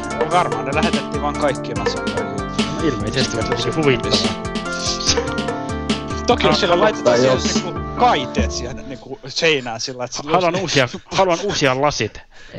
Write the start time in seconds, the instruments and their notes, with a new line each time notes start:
Already playing: 808-style bass D2, felt piano D3 A3 D4 D5, analog synth pad D3 A3 F4, guzheng A3 C4 F4 G4 A4 C5 F5 G5
0.03 closed hi-hat
0.10 felt piano D3, guzheng A3 A4, closed hi-hat
0.21 cross-stick
0.31 felt piano D3, guzheng G4 G5, open hi-hat
0.52 felt piano D3, guzheng A3 A4, cross-stick, closed hi-hat
0.72 808-style bass D2, felt piano A3, guzheng G4 G5, closed hi-hat
0.83 snare
0.93 felt piano D3, guzheng A3 A4, snare, closed hi-hat
1.14 808-style bass C2, guzheng G4 G5, closed hi-hat
1.34 guzheng A3 A4, felt piano D4, closed hi-hat
1.41 closed hi-hat
1.48 closed hi-hat
1.55 felt piano D5, closed hi-hat
1.76 808-style bass G1, felt piano G2, analog synth pad A#3 G4, guzheng C4 C5, closed hi-hat
1.86 cross-stick
1.96 felt piano G2, guzheng A#3 A#4, closed hi-hat
2.07 snare
2.17 808-style bass G2, felt piano G2, guzheng A3 A4, cross-stick, closed hi-hat
2.38 808-style bass G1, felt piano G3, guzheng G4 G5, closed hi-hat
2.58 felt piano G2, guzheng A3 A4, snare, closed hi-hat
2.79 808-style bass G1, guzheng G4 G5, closed hi-hat
3.00 808-style bass G1, felt piano A#3, closed hi-hat
3.07 closed hi-hat
3.14 closed hi-hat
3.21 felt piano D4, guzheng F4 F5, snare, closed hi-hat
3.28 closed hi-hat
3.35 closed hi-hat
3.41 808-style bass F1, analog synth pad F3 A3, felt piano F3, guzheng A3 A4, closed hi-hat
3.52 cross-stick
3.62 felt piano F3, guzheng G4 G5, closed hi-hat, open hi-hat
3.72 closed hi-hat
3.83 felt piano F3, guzheng A3 A4, closed hi-hat
4.04 808-style bass F1, felt piano A3, guzheng G4 G5, closed hi-hat
4.14 snare, closed hi-hat
4.24 felt piano F3, guzheng A3 A4, snare, closed hi-hat
4.45 808-style bass F1, guzheng G4 G5, closed hi-hat
4.55 snare
4.65 felt piano C4, guzheng F4 F5, closed hi-hat
4.73 closed hi-hat
4.79 closed hi-hat
4.86 808-style bass F1, felt piano F4, guzheng G4 G5, closed hi-hat
5.07 808-style bass D2, analog synth pad D3 A3 F4, felt piano D3, guzheng C4 C5, closed hi-hat
5.17 cross-stick
5.27 felt piano D3, guzheng A#3 A#4, closed hi-hat
5.38 snare
5.48 808-style bass A2, felt piano D3, guzheng A3 A4, cross-stick, closed hi-hat
5.69 808-style bass D2, felt piano A3, guzheng G4 G5, closed hi-hat
5.90 felt piano D3, guzheng A3 A4, snare, closed hi-hat
6.10 808-style bass D2, guzheng G4 G5, closed hi-hat
6.31 808-style bass D2, felt piano D4, closed hi-hat
6.38 closed hi-hat
6.45 closed hi-hat
6.52 guzheng F4 F5, felt piano D5, snare, closed hi-hat
6.59 closed hi-hat
6.66 closed hi-hat
6.72 felt piano D3, guzheng A3 A4, closed hi-hat
6.83 cross-stick
6.93 felt piano D3, guzheng G4 G5, open hi-hat
7.13 felt piano D3, guzheng A3 A4, cross-stick, closed hi-hat
7.34 808-style bass D2, felt piano A3, guzheng G4 G5, closed hi-hat
7.45 snare
7.55 felt piano D3, guzheng A3 A4, snare, closed hi-hat
7.76 808-style bass C2, guzheng G4 G5, closed hi-hat
7.97 guzheng A3 A4, felt piano D4, closed hi-hat
8.04 closed hi-hat
8.10 closed hi-hat
8.17 felt piano D5, closed hi-hat
8.38 808-style bass D2, analog synth pad D3 A3 F4, felt piano D3 F3 A3 D4, guzheng A3, snare, floor tom